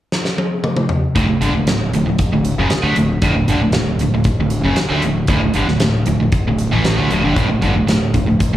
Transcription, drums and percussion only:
0, 0, Header, 1, 2, 480
1, 0, Start_track
1, 0, Key_signature, 2, "major"
1, 0, Tempo, 517688
1, 1071, Time_signature, 4, 2, 24, 8
1, 7939, End_track
2, 0, Start_track
2, 0, Title_t, "Drums"
2, 114, Note_on_c, 9, 38, 71
2, 206, Note_off_c, 9, 38, 0
2, 233, Note_on_c, 9, 38, 66
2, 326, Note_off_c, 9, 38, 0
2, 355, Note_on_c, 9, 48, 74
2, 447, Note_off_c, 9, 48, 0
2, 591, Note_on_c, 9, 47, 79
2, 683, Note_off_c, 9, 47, 0
2, 709, Note_on_c, 9, 47, 91
2, 802, Note_off_c, 9, 47, 0
2, 826, Note_on_c, 9, 43, 93
2, 918, Note_off_c, 9, 43, 0
2, 1073, Note_on_c, 9, 36, 109
2, 1076, Note_on_c, 9, 42, 76
2, 1165, Note_off_c, 9, 36, 0
2, 1169, Note_off_c, 9, 42, 0
2, 1313, Note_on_c, 9, 42, 64
2, 1405, Note_off_c, 9, 42, 0
2, 1548, Note_on_c, 9, 42, 83
2, 1554, Note_on_c, 9, 38, 114
2, 1641, Note_off_c, 9, 42, 0
2, 1647, Note_off_c, 9, 38, 0
2, 1793, Note_on_c, 9, 42, 69
2, 1886, Note_off_c, 9, 42, 0
2, 2026, Note_on_c, 9, 42, 83
2, 2030, Note_on_c, 9, 36, 103
2, 2119, Note_off_c, 9, 42, 0
2, 2123, Note_off_c, 9, 36, 0
2, 2268, Note_on_c, 9, 42, 67
2, 2361, Note_off_c, 9, 42, 0
2, 2503, Note_on_c, 9, 42, 74
2, 2509, Note_on_c, 9, 38, 102
2, 2596, Note_off_c, 9, 42, 0
2, 2602, Note_off_c, 9, 38, 0
2, 2743, Note_on_c, 9, 42, 60
2, 2836, Note_off_c, 9, 42, 0
2, 2983, Note_on_c, 9, 42, 79
2, 2986, Note_on_c, 9, 36, 109
2, 3076, Note_off_c, 9, 42, 0
2, 3079, Note_off_c, 9, 36, 0
2, 3226, Note_on_c, 9, 42, 58
2, 3319, Note_off_c, 9, 42, 0
2, 3453, Note_on_c, 9, 42, 73
2, 3458, Note_on_c, 9, 38, 115
2, 3546, Note_off_c, 9, 42, 0
2, 3551, Note_off_c, 9, 38, 0
2, 3701, Note_on_c, 9, 42, 63
2, 3794, Note_off_c, 9, 42, 0
2, 3932, Note_on_c, 9, 42, 72
2, 3941, Note_on_c, 9, 36, 99
2, 4025, Note_off_c, 9, 42, 0
2, 4034, Note_off_c, 9, 36, 0
2, 4174, Note_on_c, 9, 42, 61
2, 4267, Note_off_c, 9, 42, 0
2, 4414, Note_on_c, 9, 42, 72
2, 4420, Note_on_c, 9, 38, 100
2, 4507, Note_off_c, 9, 42, 0
2, 4513, Note_off_c, 9, 38, 0
2, 4656, Note_on_c, 9, 42, 57
2, 4748, Note_off_c, 9, 42, 0
2, 4890, Note_on_c, 9, 42, 76
2, 4899, Note_on_c, 9, 36, 110
2, 4983, Note_off_c, 9, 42, 0
2, 4992, Note_off_c, 9, 36, 0
2, 5133, Note_on_c, 9, 42, 52
2, 5226, Note_off_c, 9, 42, 0
2, 5269, Note_on_c, 9, 38, 33
2, 5362, Note_off_c, 9, 38, 0
2, 5375, Note_on_c, 9, 42, 86
2, 5381, Note_on_c, 9, 38, 120
2, 5468, Note_off_c, 9, 42, 0
2, 5474, Note_off_c, 9, 38, 0
2, 5616, Note_on_c, 9, 42, 60
2, 5709, Note_off_c, 9, 42, 0
2, 5859, Note_on_c, 9, 42, 71
2, 5864, Note_on_c, 9, 36, 109
2, 5952, Note_off_c, 9, 42, 0
2, 5957, Note_off_c, 9, 36, 0
2, 6106, Note_on_c, 9, 42, 62
2, 6198, Note_off_c, 9, 42, 0
2, 6347, Note_on_c, 9, 42, 74
2, 6353, Note_on_c, 9, 38, 100
2, 6440, Note_off_c, 9, 42, 0
2, 6446, Note_off_c, 9, 38, 0
2, 6588, Note_on_c, 9, 42, 61
2, 6681, Note_off_c, 9, 42, 0
2, 6828, Note_on_c, 9, 36, 114
2, 6828, Note_on_c, 9, 42, 85
2, 6920, Note_off_c, 9, 42, 0
2, 6921, Note_off_c, 9, 36, 0
2, 7066, Note_on_c, 9, 42, 56
2, 7067, Note_on_c, 9, 36, 73
2, 7159, Note_off_c, 9, 42, 0
2, 7160, Note_off_c, 9, 36, 0
2, 7310, Note_on_c, 9, 42, 88
2, 7316, Note_on_c, 9, 38, 106
2, 7403, Note_off_c, 9, 42, 0
2, 7408, Note_off_c, 9, 38, 0
2, 7546, Note_on_c, 9, 42, 61
2, 7550, Note_on_c, 9, 36, 75
2, 7639, Note_off_c, 9, 42, 0
2, 7642, Note_off_c, 9, 36, 0
2, 7791, Note_on_c, 9, 42, 78
2, 7792, Note_on_c, 9, 36, 101
2, 7884, Note_off_c, 9, 42, 0
2, 7885, Note_off_c, 9, 36, 0
2, 7939, End_track
0, 0, End_of_file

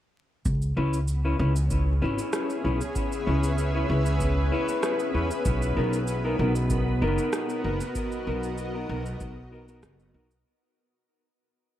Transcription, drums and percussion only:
0, 0, Header, 1, 2, 480
1, 0, Start_track
1, 0, Tempo, 625000
1, 349, Time_signature, 4, 2, 24, 8
1, 9059, End_track
2, 0, Start_track
2, 0, Title_t, "Drums"
2, 349, Note_on_c, 9, 36, 96
2, 349, Note_on_c, 9, 69, 53
2, 425, Note_off_c, 9, 69, 0
2, 426, Note_off_c, 9, 36, 0
2, 476, Note_on_c, 9, 69, 28
2, 553, Note_off_c, 9, 69, 0
2, 718, Note_on_c, 9, 69, 45
2, 795, Note_off_c, 9, 69, 0
2, 828, Note_on_c, 9, 69, 52
2, 905, Note_off_c, 9, 69, 0
2, 1199, Note_on_c, 9, 69, 44
2, 1275, Note_off_c, 9, 69, 0
2, 1310, Note_on_c, 9, 36, 105
2, 1310, Note_on_c, 9, 69, 54
2, 1386, Note_off_c, 9, 69, 0
2, 1387, Note_off_c, 9, 36, 0
2, 1678, Note_on_c, 9, 69, 43
2, 1755, Note_off_c, 9, 69, 0
2, 1789, Note_on_c, 9, 37, 86
2, 1789, Note_on_c, 9, 69, 55
2, 1866, Note_off_c, 9, 37, 0
2, 1866, Note_off_c, 9, 69, 0
2, 1919, Note_on_c, 9, 69, 30
2, 1996, Note_off_c, 9, 69, 0
2, 2159, Note_on_c, 9, 69, 44
2, 2236, Note_off_c, 9, 69, 0
2, 2270, Note_on_c, 9, 36, 105
2, 2270, Note_on_c, 9, 69, 56
2, 2347, Note_off_c, 9, 36, 0
2, 2347, Note_off_c, 9, 69, 0
2, 2398, Note_on_c, 9, 69, 31
2, 2475, Note_off_c, 9, 69, 0
2, 2639, Note_on_c, 9, 69, 45
2, 2715, Note_off_c, 9, 69, 0
2, 2751, Note_on_c, 9, 69, 54
2, 2827, Note_off_c, 9, 69, 0
2, 3118, Note_on_c, 9, 69, 46
2, 3194, Note_off_c, 9, 69, 0
2, 3229, Note_on_c, 9, 69, 57
2, 3230, Note_on_c, 9, 36, 110
2, 3306, Note_off_c, 9, 36, 0
2, 3306, Note_off_c, 9, 69, 0
2, 3599, Note_on_c, 9, 69, 43
2, 3675, Note_off_c, 9, 69, 0
2, 3709, Note_on_c, 9, 37, 91
2, 3709, Note_on_c, 9, 69, 54
2, 3786, Note_off_c, 9, 37, 0
2, 3786, Note_off_c, 9, 69, 0
2, 3837, Note_on_c, 9, 69, 29
2, 3914, Note_off_c, 9, 69, 0
2, 4077, Note_on_c, 9, 69, 47
2, 4154, Note_off_c, 9, 69, 0
2, 4187, Note_on_c, 9, 69, 54
2, 4188, Note_on_c, 9, 36, 104
2, 4264, Note_off_c, 9, 69, 0
2, 4265, Note_off_c, 9, 36, 0
2, 4317, Note_on_c, 9, 69, 31
2, 4394, Note_off_c, 9, 69, 0
2, 4555, Note_on_c, 9, 69, 42
2, 4632, Note_off_c, 9, 69, 0
2, 4666, Note_on_c, 9, 69, 52
2, 4743, Note_off_c, 9, 69, 0
2, 5035, Note_on_c, 9, 69, 42
2, 5112, Note_off_c, 9, 69, 0
2, 5146, Note_on_c, 9, 69, 52
2, 5148, Note_on_c, 9, 36, 110
2, 5222, Note_off_c, 9, 69, 0
2, 5225, Note_off_c, 9, 36, 0
2, 5516, Note_on_c, 9, 69, 41
2, 5593, Note_off_c, 9, 69, 0
2, 5628, Note_on_c, 9, 37, 95
2, 5628, Note_on_c, 9, 69, 52
2, 5705, Note_off_c, 9, 37, 0
2, 5705, Note_off_c, 9, 69, 0
2, 5756, Note_on_c, 9, 69, 31
2, 5833, Note_off_c, 9, 69, 0
2, 5996, Note_on_c, 9, 69, 46
2, 6072, Note_off_c, 9, 69, 0
2, 6108, Note_on_c, 9, 36, 103
2, 6108, Note_on_c, 9, 69, 53
2, 6185, Note_off_c, 9, 36, 0
2, 6185, Note_off_c, 9, 69, 0
2, 6236, Note_on_c, 9, 69, 29
2, 6313, Note_off_c, 9, 69, 0
2, 6476, Note_on_c, 9, 69, 41
2, 6553, Note_off_c, 9, 69, 0
2, 6588, Note_on_c, 9, 69, 49
2, 6665, Note_off_c, 9, 69, 0
2, 6957, Note_on_c, 9, 69, 42
2, 7033, Note_off_c, 9, 69, 0
2, 7069, Note_on_c, 9, 36, 115
2, 7069, Note_on_c, 9, 69, 51
2, 7146, Note_off_c, 9, 36, 0
2, 7146, Note_off_c, 9, 69, 0
2, 7438, Note_on_c, 9, 69, 41
2, 7514, Note_off_c, 9, 69, 0
2, 7549, Note_on_c, 9, 37, 96
2, 7549, Note_on_c, 9, 69, 52
2, 7626, Note_off_c, 9, 37, 0
2, 7626, Note_off_c, 9, 69, 0
2, 7677, Note_on_c, 9, 69, 30
2, 7754, Note_off_c, 9, 69, 0
2, 7918, Note_on_c, 9, 69, 43
2, 7994, Note_off_c, 9, 69, 0
2, 9059, End_track
0, 0, End_of_file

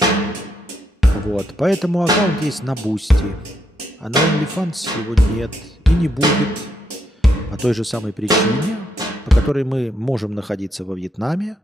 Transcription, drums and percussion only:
0, 0, Header, 1, 2, 480
1, 0, Start_track
1, 0, Tempo, 690449
1, 2158, Time_signature, 12, 3, 24, 8
1, 6600, End_track
2, 0, Start_track
2, 0, Title_t, "Drums"
2, 10, Note_on_c, 9, 38, 101
2, 80, Note_off_c, 9, 38, 0
2, 238, Note_on_c, 9, 42, 48
2, 308, Note_off_c, 9, 42, 0
2, 478, Note_on_c, 9, 42, 53
2, 547, Note_off_c, 9, 42, 0
2, 717, Note_on_c, 9, 42, 71
2, 718, Note_on_c, 9, 36, 90
2, 787, Note_off_c, 9, 36, 0
2, 787, Note_off_c, 9, 42, 0
2, 960, Note_on_c, 9, 42, 43
2, 1030, Note_off_c, 9, 42, 0
2, 1196, Note_on_c, 9, 42, 54
2, 1265, Note_off_c, 9, 42, 0
2, 1434, Note_on_c, 9, 42, 66
2, 1450, Note_on_c, 9, 38, 86
2, 1504, Note_off_c, 9, 42, 0
2, 1520, Note_off_c, 9, 38, 0
2, 1677, Note_on_c, 9, 42, 50
2, 1747, Note_off_c, 9, 42, 0
2, 1921, Note_on_c, 9, 42, 55
2, 1990, Note_off_c, 9, 42, 0
2, 2158, Note_on_c, 9, 36, 90
2, 2159, Note_on_c, 9, 42, 73
2, 2227, Note_off_c, 9, 36, 0
2, 2228, Note_off_c, 9, 42, 0
2, 2396, Note_on_c, 9, 42, 50
2, 2466, Note_off_c, 9, 42, 0
2, 2636, Note_on_c, 9, 42, 59
2, 2706, Note_off_c, 9, 42, 0
2, 2872, Note_on_c, 9, 42, 74
2, 2888, Note_on_c, 9, 38, 90
2, 2942, Note_off_c, 9, 42, 0
2, 2958, Note_off_c, 9, 38, 0
2, 3123, Note_on_c, 9, 42, 45
2, 3193, Note_off_c, 9, 42, 0
2, 3364, Note_on_c, 9, 42, 53
2, 3380, Note_on_c, 9, 38, 27
2, 3434, Note_off_c, 9, 42, 0
2, 3450, Note_off_c, 9, 38, 0
2, 3598, Note_on_c, 9, 36, 94
2, 3600, Note_on_c, 9, 42, 77
2, 3667, Note_off_c, 9, 36, 0
2, 3670, Note_off_c, 9, 42, 0
2, 3838, Note_on_c, 9, 42, 55
2, 3908, Note_off_c, 9, 42, 0
2, 4075, Note_on_c, 9, 36, 71
2, 4076, Note_on_c, 9, 42, 54
2, 4145, Note_off_c, 9, 36, 0
2, 4146, Note_off_c, 9, 42, 0
2, 4313, Note_on_c, 9, 42, 61
2, 4329, Note_on_c, 9, 38, 94
2, 4383, Note_off_c, 9, 42, 0
2, 4399, Note_off_c, 9, 38, 0
2, 4557, Note_on_c, 9, 42, 57
2, 4626, Note_off_c, 9, 42, 0
2, 4797, Note_on_c, 9, 42, 57
2, 4867, Note_off_c, 9, 42, 0
2, 5034, Note_on_c, 9, 36, 101
2, 5035, Note_on_c, 9, 42, 65
2, 5104, Note_off_c, 9, 36, 0
2, 5105, Note_off_c, 9, 42, 0
2, 5275, Note_on_c, 9, 42, 56
2, 5344, Note_off_c, 9, 42, 0
2, 5514, Note_on_c, 9, 42, 50
2, 5583, Note_off_c, 9, 42, 0
2, 5756, Note_on_c, 9, 42, 72
2, 5772, Note_on_c, 9, 38, 100
2, 5825, Note_off_c, 9, 42, 0
2, 5841, Note_off_c, 9, 38, 0
2, 5989, Note_on_c, 9, 42, 48
2, 6058, Note_off_c, 9, 42, 0
2, 6236, Note_on_c, 9, 42, 57
2, 6252, Note_on_c, 9, 38, 26
2, 6306, Note_off_c, 9, 42, 0
2, 6322, Note_off_c, 9, 38, 0
2, 6473, Note_on_c, 9, 36, 110
2, 6473, Note_on_c, 9, 42, 75
2, 6543, Note_off_c, 9, 36, 0
2, 6543, Note_off_c, 9, 42, 0
2, 6600, End_track
0, 0, End_of_file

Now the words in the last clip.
Вот. Поэтому аккаунт есть на Бусти. А на OnlyFans его нет и не будет. По той же самой причине, по которой мы можем находиться во Вьетнаме,